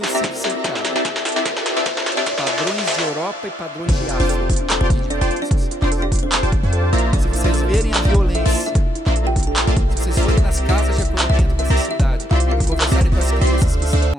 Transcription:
Already playing: C4 G4 A#4 D5 E5 A#5, riser
0.03 G4, snare, closed hi-hat
0.15 C4 E4 G4 D5 E5 A#5
0.24 C5, kick, snare, closed hi-hat
0.35 A#4
0.44 E4 G4 E5, snare, closed hi-hat
0.50 closed hi-hat
0.55 E4
0.64 D3 C4 E4 F4 G4 C5 D5 E5 A5, kick, snare, closed hi-hat
0.75 A4, snare
0.85 G4, snare, closed hi-hat
0.96 C4 E4 G4 D5 E5 A5, snare
1.05 C4 E4 G4 C5 E5 A5, kick, snare, closed hi-hat
1.16 A4, snare
1.25 G4, snare, closed hi-hat, open hi-hat
1.32 closed hi-hat
1.36 C4 E4 G4 D5 E5 A5, snare
1.45 C4 G4 C5 D5 E5 A5, kick, snare, closed hi-hat
1.56 A4, snare
1.66 G4, snare, closed hi-hat
1.76 C4 E4 G4 D5 E5 A5, snare
1.86 C4 E4 G4 C5 D5 E5 A5, kick, snare, closed hi-hat
1.97 A4, snare
2.06 G4, snare, closed hi-hat
2.12 closed hi-hat
2.17 C4 E4 G4 D5 E5 A5, snare
2.26 G4 C5 D5 E5, kick, snare, closed hi-hat
2.38 A4, snare
2.47 C4 E4 G4 C5 D5 E5 A5, snare, closed hi-hat
2.58 A4, snare
2.67 G4 C5 D5 E5 A5, kick, snare, closed hi-hat
2.78 A4, snare
2.87 C4 E4 G4 C5 D5 E5 A5, snare, closed hi-hat, open hi-hat
2.94 closed hi-hat
2.98 A4, snare
3.89 F1 C4 F4 A4 C5 D5 G5 A5, kick, closed hi-hat, crash
4.00 G4
4.09 F4, closed hi-hat
4.20 F1 C4 D4 F4 C5 D5 G5 A5
4.29 A4, closed hi-hat
4.40 G4
4.50 C4 F4 C5, kick, closed hi-hat, open hi-hat
4.56 closed hi-hat
4.61 D4
4.70 A4, clap, closed hi-hat
4.81 F1 C4 F4 G4 C5 D5 G5 A5
4.90 F4, kick, closed hi-hat
5.01 D4
5.10 D4 A4 D5, closed hi-hat
5.21 F1 F4 G4 C5 D5 G5 A5
5.31 F4, closed hi-hat
5.36 closed hi-hat
5.42 D4 D5
5.51 A4, kick, closed hi-hat
5.62 G4
5.71 F4, closed hi-hat
5.82 F1 D4 F4 C5 D5 G5 C6, clap
5.92 A4, closed hi-hat
6.02 D4 G4 D5
6.12 F4, kick, closed hi-hat, open hi-hat
6.19 closed hi-hat
6.23 C4 D4 C5
6.32 A4, clap, closed hi-hat
6.43 F1 F4 G4 C5 D5 G5 A5
6.52 F4, kick, closed hi-hat
6.63 F2 D4 F4 C5 D5 G5 A5
6.73 A4, closed hi-hat
6.83 G4
6.93 A#1 A#3 E4 F4 C5 D5 E5 A#5, closed hi-hat
6.98 closed hi-hat
7.04 D4
7.13 A#1 A#3 D4 F4 A4 C5 D5 E5 A5, kick, closed hi-hat
7.24 F4
7.33 E4, closed hi-hat
7.44 A#1 A#3 D4 F4 C5 D5 E5 A5
7.54 A4, closed hi-hat
7.64 F4
7.74 D4 E4 D5, kick, closed hi-hat, open hi-hat
7.81 closed hi-hat
7.85 D4
7.94 A4, clap, closed hi-hat
8.05 A#1 A#3 D4 F4 C5 D5 E5 G5
8.14 E4, kick, closed hi-hat
8.26 D4
8.35 E4 A4 E5, closed hi-hat
8.46 A#1 A#3 F4 C5 D5 E5 A5
8.55 E4, closed hi-hat
8.60 closed hi-hat
8.66 D4 E4 E5
8.75 A4, kick, closed hi-hat
8.86 F4
8.95 E4, closed hi-hat
9.06 A#1 A#3 D4 E4 F4 C5 D5 E5 A#5, clap
9.16 A4, closed hi-hat
9.27 F4 G4 G5
9.36 E4, kick, closed hi-hat, open hi-hat
9.43 closed hi-hat
9.47 D4 A4 A5
9.56 A4, clap, closed hi-hat
9.67 A#1 A#3 F4 C5 D5 E5 A5
9.76 A#1 A#3 F4 C5 D5, kick, closed hi-hat
9.88 E4
9.97 E4, closed hi-hat
10.08 E4
10.17 A#1 A#3 D4 F4 C5 D5 E5 A#5, closed hi-hat
10.23 closed hi-hat
10.28 A#1 A#3 F4 A4 C5 D5 E5 A#5
10.37 C2 C4 E4 G4 C5 D5 E5 A#5, kick, closed hi-hat
10.49 A#4
10.58 G4, closed hi-hat
10.69 C2 C4 E4 G4 D5 E5 A#5
10.78 C5, closed hi-hat
10.89 A#4
10.98 E4 G4 E5, kick, closed hi-hat, open hi-hat
11.05 closed hi-hat
11.09 E4
11.19 C5, clap, closed hi-hat
11.30 C2 C4 E4 G4 A#4 D5 E5 A5
11.39 G4, kick, closed hi-hat
11.50 E4
11.59 E4 C5 E5, closed hi-hat
11.70 C2 C4 G4 A#4 D5 E5 A#5
11.79 G4, closed hi-hat
11.85 closed hi-hat
11.91 E4 E5
12.00 C5, kick, closed hi-hat
12.11 A#4
12.20 G4, closed hi-hat
12.31 C2 C4 E4 F4 G4 D5 E5 F5 C6, clap
12.40 C5, closed hi-hat
12.51 F4 A#4 F5
12.60 G4, kick, closed hi-hat, open hi-hat
12.67 closed hi-hat
12.71 E4 E5
12.81 C5, clap, closed hi-hat
12.92 C2 C4 G4 A#4 D5 E5 A#5
13.01 G4, kick, closed hi-hat
13.12 C2 C4 E4 G4 D5 E5 A#5
13.21 C5, closed hi-hat
13.32 A#4
13.41 C2 C4 G4 D5 E5 C6, closed hi-hat
13.47 closed hi-hat
13.53 E4
13.62 D2 D4 A4 C5 D5, kick, closed hi-hat
13.73 A4
13.82 F4, closed hi-hat
13.93 D2 D4 A4 C5 D5 E5 F5
14.02 C5, closed hi-hat

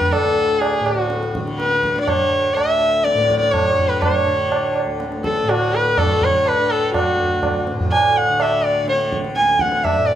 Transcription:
Already playing: D2 A2 D3
0.01 tabla ge
0.05 B4
0.12 A4, tabla na
0.23 D2
0.61 G#4, tabla na
0.80 A2
0.86 F#4, tabla na
1.10 tabla te
1.23 tabla te
1.35 tabla ke
1.39 D3
1.47 tabla te
1.59 B4, tabla te
1.71 tabla te
1.83 tabla ke
1.96 D3, tabla te
2.01 D5
2.08 C#5, tabla na, tabla ge
2.54 D2 E5, tabla na
3.04 D5, tabla te
3.14 A2
3.18 tabla te
3.30 tabla ke
3.40 D5, tabla te
3.52 C#5, tabla na, tabla ge
3.71 D3
3.78 tabla ge
3.89 B4
4.01 C#5, tabla na, tabla ge
4.27 D3
4.52 tabla na
4.76 tabla na
4.86 D2
5.00 tabla te
5.12 tabla te
5.24 A4, tabla ke
5.36 tabla te
5.43 A2
5.49 F#4, tabla na
5.75 B4
5.98 D3 A4, tabla na, tabla ge
6.22 C#5, tabla ge
6.46 B4, tabla na
6.56 D3
6.71 A4
6.94 F#4, tabla na, tabla ge
7.15 D2, tabla ge
7.43 tabla na, tabla ge
7.67 tabla te
7.72 A2
7.80 tabla ge
7.92 G#5, tabla na
8.17 F#5
8.29 D3
8.40 E5, tabla na
8.65 D5
8.84 D3, tabla te
8.89 C#5
9.01 tabla te
9.13 tabla ke
9.24 tabla te
9.36 G#5, tabla te
9.40 D2
9.48 tabla te
9.59 F#5, tabla ke
9.72 tabla te
9.84 E5, tabla na, tabla ge
9.97 A2
10.07 D5

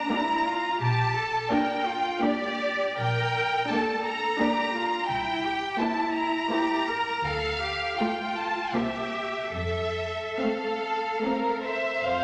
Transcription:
Already playing: A#5
0.10 A#3 D4 E4 G4 D5
0.46 F4
0.80 A#1 G4 A5
1.14 A4
1.49 A#3 D4 G4 A#4 D5 G5
1.85 F4
2.21 A#3 D4 G4 D5
2.98 A#1 A#4 G5
3.69 A#3 D4 G4 A4 D5 A5
4.04 A#5
4.39 A#3 D4 G4 D5
4.73 F4
5.07 C2 E4 G5
5.43 G4
5.77 A#3 E4 G4 C5 A5
6.14 A#5
6.49 A#3 E4 G4 C5
6.86 A#4
7.24 D2 A4 F5
7.61 G4
7.97 A3 F4 A4 G5
8.37 A5
8.72 C2 A#3 C4 G4 C5 E5
9.52 F2 A4 E5
10.38 A3 C4 A4 F5
11.22 A3 C4 A#4
11.62 C5 E5
12.01 F1 F2 C5 F5

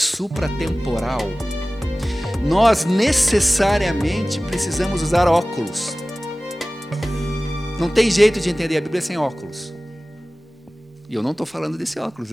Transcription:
0.31 D3 G3
0.36 G1 G3 A#3 D4 G4 A#4 A#5, kick, closed hi-hat
0.42 A#4
0.57 A1
0.67 G1, kick, closed hi-hat
0.78 C5 C6
0.99 closed hi-hat
1.09 D5 D6
1.19 A#4 A#5, snare, closed hi-hat
1.40 G1 D5 D6, closed hi-hat
1.51 closed hi-hat
1.82 G1 C5 C6, kick, closed hi-hat
2.03 G1 A#4 A#5, kick, closed hi-hat
2.24 G2
2.34 G1, kick, closed hi-hat
2.44 C5 C6
2.65 D2, closed hi-hat
2.76 D5 D6, closed hi-hat
2.83 A#4, closed hi-hat
2.87 A#5, closed hi-hat
3.07 G1 C5 C6, kick
3.17 closed hi-hat
3.28 D2 D5 D6, snare
3.38 G1, kick
3.49 closed hi-hat
3.59 A#1, cross-stick
3.64 D3 G3
3.69 G1 G3 A#3 D4 G4 A#4 A#5, kick, closed hi-hat
3.75 A#4
3.90 D2
4.01 G2, kick, closed hi-hat
4.11 C5 C6
4.32 closed hi-hat
4.42 F1 D5 D6
4.53 A#4 A#5, snare, closed hi-hat
4.58 G2
4.73 G1 D5 D6, closed hi-hat
4.84 closed hi-hat
5.15 G2 C5 C6, kick, closed hi-hat
5.36 A#4 A#5, closed hi-hat
5.67 closed hi-hat
5.78 C5 C6
5.88 cross-stick
5.98 closed hi-hat
6.09 D5 D6, closed hi-hat
6.16 A#4, closed hi-hat
6.20 A#5, closed hi-hat
6.40 C5 C6
6.51 closed hi-hat
6.61 D5 D6, snare
6.82 closed hi-hat
6.91 D3, cross-stick
6.99 G1 G3 A#3 D4 A#4 D6, snare, crash
7.07 G4
7.14 A#4

